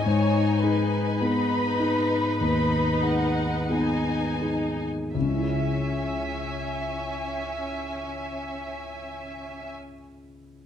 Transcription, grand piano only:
X:1
M:4/4
L:1/8
Q:1/4=43
K:C#m
V:1 name="Grand piano"
G,, [DG] [B,DG] [DG] D,, [DG] [B,DG] [DG] | [C,,C,CEGe]8 |]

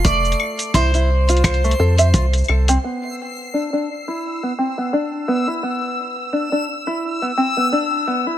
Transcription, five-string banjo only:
X:1
M:4/4
L:1/16
Q:"Swing 16ths" 1/4=86
K:C
V:1 name="Five-string banjo"
A,4 E E z F2 A, A e F z A C | B,4 D D z E2 B, C B, D2 B, E | B,4 D D z E2 B, C B, D2 B, E |]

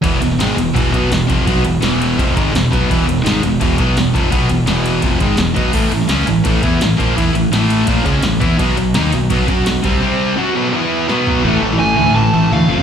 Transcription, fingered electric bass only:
X:1
M:4/4
L:1/8
Q:1/4=168
K:none
V:1 name="Fingered electric bass" clef=bass
E,,, E,,, ^G,,, E,,, E,,, B,,, E,,, F,,, | B,,, E,,, E,,,2 F,,, ^G,,, E,,, B,,, | E,,, E,,, ^G,,, E,,, E,,, B,,, E,,, F,,, | B,,, E,,, E,,,2 F,,, ^G,,, E,,, B,,, |
A,,, A,,, ^C,, A,,, A,,, E,, A,,, ^A,,, | E,, A,,, A,,,2 ^A,,, ^C,, =A,,, E,, | B,,, B,,, ^D,, B,,, B,,, ^F,, B,,, C,, | z8 |
A,,, A,,, A,,, D,, A,,, A,,, D,, F,,, |]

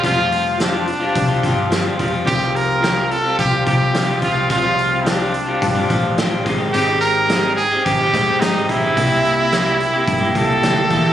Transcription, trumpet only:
X:1
M:4/4
L:1/8
Q:1/4=108
K:Cmix
V:1 name="Trumpet"
F2 D4 z2 | G B2 A G G2 F | F2 D4 z2 | G B2 _A G2 _E =E- |
E4- E A3 |]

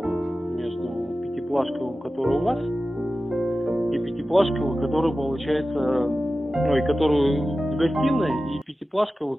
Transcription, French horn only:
X:1
M:3/4
L:1/8
Q:1/4=84
K:Bb
V:1 name="French horn"
F F3 D C | D F G F2 z | D C B, D3 | C E4- E |]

